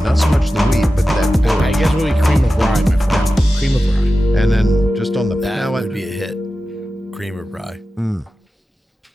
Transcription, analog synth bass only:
0.07 D2
0.58 G1
0.97 G1
1.34 G1
1.74 G1
2.10 D2
2.61 F1
3.01 G1
3.38 G1

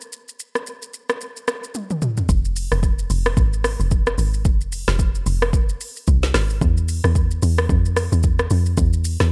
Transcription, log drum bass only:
2.29 F1
2.72 F1
3.10 F1
3.37 G#1
3.80 F1
4.18 G#1
4.45 F1
4.88 F1
5.26 F1
6.08 C2
6.34 G#1
6.61 E2
7.04 E2
7.43 E2
7.69 F2
8.12 E2
8.51 F2
8.78 E2
9.20 E2

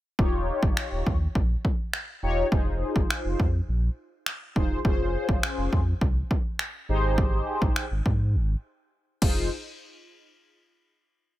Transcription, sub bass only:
0.19 D#1
0.63 G1
0.92 D#1
1.07 D#2
1.35 A#1
2.23 E1
2.52 F1
2.96 G#1
3.25 F1
3.40 F2
3.68 A#1
4.56 E1
4.85 F1
5.29 G#1
5.58 F1
5.73 F2
6.01 C2
6.89 G#1
7.62 A#1
7.91 G#1
8.06 G#2
8.34 G#1
9.22 F1

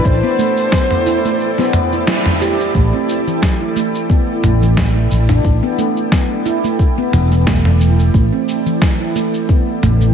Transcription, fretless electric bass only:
0.05 A1
2.75 A1
4.43 A1
5.11 A1
5.45 A1
7.13 E1
8.14 A1
9.83 A1

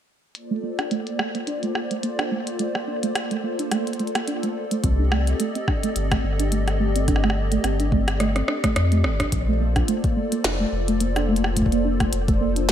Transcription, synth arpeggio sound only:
0.51 A3
0.63 A#3
0.79 D4
0.91 A3
1.19 A3
1.35 A#3
1.47 D4
1.63 A3
1.91 A3
2.03 A#3
2.19 D4
2.31 A3
2.59 A3
2.75 A#3
2.87 D4
3.03 A3
3.31 A3
3.44 A#3
3.59 D4
3.72 A3
4.00 A3
4.15 A#3
4.28 D4
4.43 A3
4.71 A3
4.84 C4
4.99 D4
5.12 A3
5.40 A3
5.55 C4
5.68 D4
5.83 A3
6.12 A3
6.24 C4
6.40 D4
6.52 A3
6.80 A3
6.96 C4
7.08 D4
7.24 A3
7.52 A3
7.64 C4
7.80 D4
7.92 A3
8.20 A3
8.36 C4
8.48 D4
8.64 A3
8.92 A3
9.04 C4
9.20 D4
9.48 A3
9.60 A#3
9.76 D4
9.88 A3
10.16 A3
10.32 A#3
10.44 D4
10.60 A3
10.88 A3
11.01 A#3
11.16 D4
11.29 A3
11.57 A3
11.72 A#3
11.85 D4
12.00 A3
12.28 A3
12.41 A#3
12.56 D4

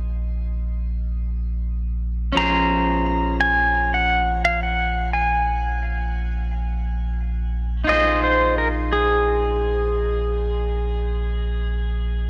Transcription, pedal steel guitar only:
2.37 A#5
3.41 G#5
3.94 F#5
4.45 F5
4.63 F#5
5.13 G#5
7.89 D#5
8.24 C5
8.58 A#4
8.93 G#4

